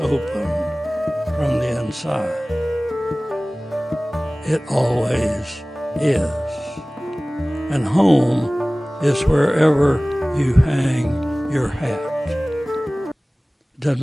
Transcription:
Already playing: D2 A2 D3
0.02 A#4, tabla tin, tabla ge
0.22 C5
0.44 D5, tabla na, tabla ge
0.53 D2
0.66 tabla ge
0.85 D#5, tabla te
0.97 tabla te
1.07 tabla ke
1.12 A2
1.17 tabla te
1.26 D#5, tabla tin, tabla ge
1.30 D5
1.69 tabla te
1.74 D3
1.79 tabla te
1.89 tabla ke
1.99 tabla te
2.07 C5, tabla na
2.34 D3
2.49 A#4, tabla tin, tabla ge
2.90 A4, tabla te
2.94 D2
3.01 tabla te
3.11 tabla ke
3.21 tabla te
3.30 G4, tabla na
3.52 A2
3.71 D5, tabla na
3.91 D#5, tabla ke
4.11 D3 D5, tabla na, tabla ge
4.71 D3, tabla na
4.75 D5
4.94 D#5, tabla ke
5.14 D5, tabla na, tabla ge
5.28 D2
5.76 D5, tabla na
5.90 A2
5.95 D#5, tabla ke
6.13 D#5, tabla tin, tabla ge
6.17 A2 D5
6.58 tabla te
6.67 tabla te
6.77 D3, tabla ke
6.88 tabla te
6.97 F4, tabla te
7.08 tabla te
7.18 D4, tabla ke
7.28 tabla te
7.35 D3, tabla tin, tabla ge
7.40 D4
7.51 D#4
7.78 tabla te
7.89 tabla te
7.94 D2, tabla ke
8.02 D4 D#4
8.09 tabla te
8.20 D#4, tabla na
8.43 F4
8.57 A2, tabla na
8.81 tabla na
9.00 tabla na
9.05 G4
9.13 D3
9.21 tabla ke
9.27 A#4
9.42 A4, tabla tin
9.61 tabla na
9.66 A4
9.72 D3
9.82 G4, tabla tin, tabla ge
10.22 tabla na, tabla ge
10.32 D2 F4
10.43 tabla te
10.57 G4
10.63 F4, tabla te
10.73 tabla te
10.84 D#4, tabla ke
10.90 A2, tabla te
11.04 D4, tabla tin, tabla ge
11.45 D3, tabla te
11.55 tabla te
11.65 tabla ke
11.75 tabla te
11.85 A#4, tabla na
11.90 A4
12.05 D3 D5, tabla na
12.25 C5, tabla tin, tabla ge
12.47 A#4
12.66 D2 A4, tabla te
12.76 tabla te
12.87 G4, tabla ke
12.97 tabla te
13.06 D4, tabla na

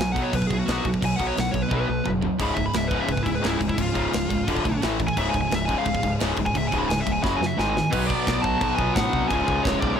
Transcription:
Already playing: G#5
0.00 B1 B2 F#3, snare
0.12 B2 F#3 B3 F#5, kick
0.17 B2 F#3 B3, crash
0.22 C#5
0.32 B1 B2 B4, kick, crash
0.36 B2 F#3
0.42 kick
0.47 B1 G#4, kick, crash
0.53 B2 F#3
0.59 F#4
0.68 B1 B2 F#3 B3 F#4, snare, crash
0.85 B1 B2 F#3, kick, crash
0.94 kick
1.02 B1 B2 F#3 G#5, kick, crash
1.16 B1 B2 F#5, kick
1.20 F#3 B3, crash
1.27 C#5
1.37 B1 B2 F#3 F#5, snare, crash
1.51 B1 B2 F#3 C#5, kick, crash
1.62 B4
1.71 B1 B2 F#3 B3, kick, high tom
1.76 B4
1.88 B1 B2 F#3
2.06 F#1 B2 F#3, mid tom
2.22 B2 F#3, floor tom
2.38 C#1 C#2 G#2 C#3 G#3 F4 G#4, kick, splash, crash
2.43 B5
2.54 C#1 C#2 G#2 E5, kick, crash
2.66 B5
2.73 C#1 C#2 G#2 E5, snare, crash
2.88 C#2 B4, kick, crash
2.92 G#2 C#3
3.01 E5
3.08 C#1 C#2 G#2 B4, kick, crash
3.17 kick
3.23 C#1 C#2 G#2 E4, kick, crash
3.35 B4
3.42 C#1 C#2 G#2 C#3 E4, snare, crash
3.59 C#1 C#2 G#2, kick, crash
3.69 E4, kick
3.78 C#1 C#2 G#2 F4, kick, crash
3.94 C#1 C#2 G#2 C#3, kick, crash
4.13 C#1 C#2 G#2, snare, crash
4.30 C#1 C#2 G#2, kick, crash
4.47 D1 D2 A2 D3 D4 A4, kick, crash
4.57 kick
4.65 B1 D2 A2, kick, crash
4.82 A1 A2 E3 A3 E4, snare, crash
5.00 A2 E3, kick, crash
5.07 G#5, kick
5.17 C#1 C#2 G#2 C#3 G#3 F4 G#4 E5, kick, crash
5.29 G#5
5.34 C#1 C#2 G#2, kick, crash
5.41 G#5
5.51 C#1 C#2 G#2 E5, snare, crash
5.65 C#2 G#2 G#5, kick, crash
5.70 C#3
5.78 F5
5.85 C#1 C#2 G#2, kick, crash
5.95 kick
6.03 C#1 C#2 G#2, kick, crash
6.20 C#1 C#2 G#2 C#3, snare, crash
6.37 C#1 C#2 G#2, kick, crash
6.46 G#5, kick
6.55 C#1 C#2 G#2 E5, kick, crash
6.67 G#5
6.72 C#1 C#2 G#2 C#3, kick, crash
6.79 B5
6.89 C#1 C#2 G#2 G#5, snare, crash
7.00 E5
7.06 C#1 C#2 G#2, kick, crash
7.12 G#5
7.22 F#1 F#2 C#3 F#3 C#4 F#4 B5, kick, snare
7.36 G#5
7.41 F#2 C#3, snare
7.46 E5
7.58 G#1 G#2 D#3 G#3 D#4 G#4 G#5, snare
7.70 G#5
7.76 G#2 D#3, snare
7.91 B1 B2 F#3 B4, kick, crash
7.96 B3
8.06 B3 D5, kick
8.27 B1, kick, snare, crash
8.42 B1 F#4 A5, kick
8.58 B1 B2 F#3 F#4 A5, kick, crash
8.63 B3
8.75 B1 B3 F4 G#5, kick
8.80 B2 F#3
8.94 A2 B2 D4 F#5, kick, snare, crash
8.98 F#3 B3
9.13 C2, kick
9.28 C#1 C#2 F4 G#5, kick, crash
9.33 G#2 C#3
9.48 C#2, kick
9.63 C#1 G#3 C#5, kick, snare, crash
9.79 B1 B3 D5, kick
9.96 C#5

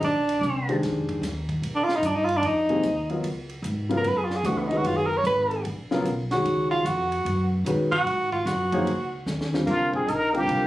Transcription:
0.02 A#1 D4, ride
0.29 ride
0.41 C2, hi-hat pedal
0.68 D#3 G#3 D4 G4 C5, ride
0.82 F2, snare, ride
1.09 kick, ride
1.21 D#2, snare, hi-hat pedal, ride
1.49 kick, ride
1.62 A#2, ride
1.75 D4
1.84 F4
1.89 snare
1.96 D#4
2.02 G2 D4, hi-hat pedal, ride
2.15 D#4
2.24 F4
2.29 ride
2.37 D4
2.42 F2 D#4, ride
2.69 C3 F3 A#3 D#4 G#4, ride
2.83 D#2, hi-hat pedal, ride
3.09 F#3 B3 F4 A#4 D#5, ride
3.23 C#2, ride
3.49 ride
3.62 G#2, hi-hat pedal, ride
3.89 C#3 F#3 B3 F4 A#4, ride
3.97 A#4
4.03 F#2, ride
4.07 B4
4.17 G#4
4.24 F4
4.30 snare
4.36 G#4
4.44 C#2 E3 A3 D4 F#4 G4 C5, hi-hat pedal, ride
4.58 B3
4.67 G#3 D#4
4.71 D#3 C#4 F#4 B4, ride
4.77 F#4
4.84 F#1 F4, ride
4.97 G#4
5.06 A#4
5.17 C#5
5.24 G#1 B4, hi-hat pedal, ride
5.51 ride
5.64 A#1, ride
5.91 C#3 F#3 B3 F4 A#4, snare
6.04 B1, hi-hat pedal, ride
6.31 D#3 G#3 C#4 F#4 C#5, snare, ride
6.44 C#2, ride
6.71 F4
6.84 F2 F#4, hi-hat pedal, ride
7.12 ride
7.25 F#2, ride
7.64 A#2 D#3 G#3 C#4 F#4 B4, hi-hat pedal, ride
7.91 F#4, kick, ride
8.04 G#2, ride
8.32 F4, kick
8.46 F#2 F#4, snare, hi-hat pedal, ride
8.72 F3 A#3 D#4 G#4 C#5, kick, ride
8.85 C#2, ride
9.26 D#2, snare, hi-hat pedal
9.41 snare
9.52 D3 G3 C4 F4 C5, snare
9.66 C2 A#3 F4, kick, crash
9.92 C4 G#4, kick
10.05 A#1 D#4, hi-hat pedal, ride
10.09 A#4
10.33 D3 G3 A#3 C4 F4 G4 A#4, ride
10.47 C2, ride

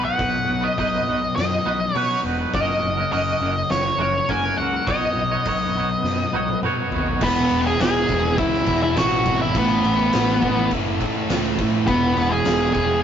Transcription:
Already playing: B1 B2 F#3 B3
0.04 B3 D#4 F#4 B4 F#5
0.18 B1 B2 F#3 B3 D#4 F#4 B4, kick, open hi-hat
0.48 B1 B2 F#3
0.61 B3 D#4 F#4 B4 D#5
0.77 B1 B2 F#3 B3 D#4 F#4 B4 D#5, kick, open hi-hat
1.06 B1 B2 F#3 B3 D#4 F#4 B4
1.21 muted clean electric guitar stroke
1.35 F#2 B2 F#3 D#5, snare, open hi-hat
1.64 B1 B2 F#3 B3 D#4 F#4
1.68 B4
1.81 muted clean electric guitar stroke
1.94 B2 F#3 B3 D#4 F#4 B4 C#5, open hi-hat
2.09 B3 D#4 F#4 B4
2.24 E1 B2 F#3 B3 D#4 F#4 B4
2.39 B3 D#4 F#4 B4
2.53 F#1 F#2 C#3 F#3 A#3 C#4 F#4 A#4 D#5, kick, open hi-hat
2.83 F#1 F#2 C#3
2.97 C#4 F#4 A#4
3.11 F#1 F#2 C#3 F#3 A#3 C#4 F#4 A#4 D#5, open hi-hat
3.40 F#1 F#2 C#3 A#3 C#4 F#4 A#4
3.56 muted clean electric guitar stroke
3.69 F#1 F#2 C#3 C#5, snare, open hi-hat
3.98 F#1 F#2 C#3 A#3 C#4 F#4 A#4 C#5
4.15 muted clean electric guitar stroke
4.27 F#1 F#2 C#3 F#3 A#3 C#4 F#4 A#4 G#5, kick, open hi-hat
4.43 C#4 F#4 A#4
4.56 C#2 F#2 C#3 F#3 A#3 C#4 F#5
4.61 F#4 A#4
4.74 C#4 F#4 A#4
4.87 B1 B2 F#3 B3 D#4 F#4 C#5 D#5, kick, open hi-hat
5.15 B1 B2 F#3
5.31 D#4 F#4 C#5
5.45 B1 B2 F#3 B3 D#4 F#4 C#5, kick, open hi-hat
5.74 B1 B2 F#3 B3 D#4
5.78 F#4 C#5
5.91 muted clean electric guitar stroke
6.03 F#2 B2 F#3, snare
6.33 B1 B2 F#3 B3 D#4 F#4 C#5, high tom
6.48 muted clean electric guitar stroke, high tom
6.62 B2 F#3 B3 D#4 F#4 C#5, mid tom
6.78 D#4 F#4 C#5
6.91 D#2 B2 F#3 B3 D#4 F#4, floor tom
6.95 C#5
7.06 F#4 C#5, floor tom
7.11 D#4
7.21 E1 E2 B2 E3 B3 B4, kick, crash
7.51 E1, crash
7.66 G#4 G#5, snare
7.79 E1 E2 B2 E3 G#4 G#5, snare, crash
8.09 E1 E2 B2 E3, kick, crash
8.38 C#2 E2 B2 E3 E4 E5, kick, crash
8.54 snare
8.66 E2 B2 E3, kick, crash
8.71 E2
8.83 E4 E5
8.97 A1 E2 B2 E3 F#4 F#5, snare, crash
9.25 G#1 E2 B2 E3, kick, crash
9.42 E4 E5
9.55 A1 A2 E3 A3 B3 B4, kick, crash
9.84 A1, crash
10.13 A1 A2 E3 A3, snare, crash
10.42 A1 A2 E3 A3, kick, crash
10.71 F#1 A2 E3 A3, kick, crash
11.00 A2 E3 A3, kick, crash
11.04 A2
11.30 C#2 A2 E3 A3, snare, crash
11.58 A2 E3 A3, kick, crash
11.87 E1 E2 B2 E3 B3 B4, kick, crash
12.17 E1, crash
12.31 G#4 G#5
12.45 E1 E2 B2 E3, snare, crash
12.73 E1 E2 B2 E3 G#4 G#5, kick, crash

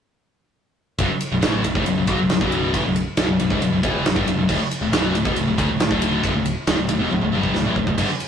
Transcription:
0.98 B0 B1 F#2, kick, ride
1.10 muted picked electric bass stroke, muted distorted electric guitar stroke
1.21 ride
1.32 B0 B1 F#2
1.42 A1 A2 E3 A3, snare, ride
1.64 B0 B1 F#2, ride
1.75 D1 D2 A2, kick
1.86 B0 B1 F#2, ride
1.97 B0 B1 F#2
2.07 B1 B2 F#3, kick, ride
2.19 B0 B1 F#2
2.29 B0 B1 F#2, snare, ride
2.41 B0 B1 F#2 B2, kick
2.52 ride
2.74 A1 A2 E3, kick, ride
2.85 B0 B1 F#2
2.96 ride
3.17 B0 B1 F#2, snare, ride
3.28 B0 B1 F#2
3.39 B0 B1 F#2, ride
3.50 C#1 C#2 G#2, kick
3.61 B0 B1 F#2, ride
3.72 B0 B1 F#2
3.83 E1 E2 B2 E3, kick, ride
4.05 B0 B1 F#2, snare, ride
4.15 G1 G2 D3, kick
4.26 B0 B1 F#2, ride
4.37 B0 B1 F#2
4.48 D1 D2 A2, kick, crash
4.59 muted distorted electric guitar stroke, muted picked electric bass stroke
4.71 ride
4.81 D1 D2 A2
4.92 B0 B1 F#2 B2, snare, ride
5.14 D1 D2 A2, ride
5.25 E1 E2 B2, kick
5.36 D1 D2 A2, ride
5.47 D1 D2 A2
5.58 D2 D3 A3, kick, ride
5.69 D1 D2 A2
5.80 D1 D2 A2, snare, ride
5.90 D1 D2 A2 D3, kick
6.02 ride
6.24 B0 B1 F#2, kick, ride
6.34 D1 D2 A2
6.45 ride
6.67 D1 D2 A2, snare, ride
6.78 D1 D2 A2
6.89 D1 D2 A2, ride
7.00 E1 E2 B2
7.11 D1 D2 A2, high tom
7.21 D1 D2 A2, high tom
7.33 G1 G2 D3 G3
7.43 kick
7.54 D1 D2 A2, snare
7.65 A1 A2 E3
7.76 D1 D2 A2, kick
7.87 D1 D2 A2, kick
7.98 G1 G2 D3, kick, crash, ride
8.09 muted picked electric bass stroke, muted distorted electric guitar stroke
8.20 ride

